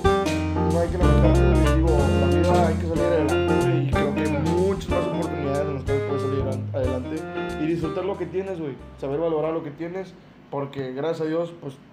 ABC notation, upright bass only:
X:1
M:3/4
L:1/8
Q:"Swing" 1/4=185
K:Fdor
V:1 name="Upright bass" clef=bass
F,,4- F,, =E,, | C,,6 | F,,6 | F,,4 C,2 |
F,,4- F,, =E,, | F,,6 | A,,6 | F,,4 E,,2 |
F,,4- F,, z | C,,4 E,,2 | A,,,4 C,,2 |]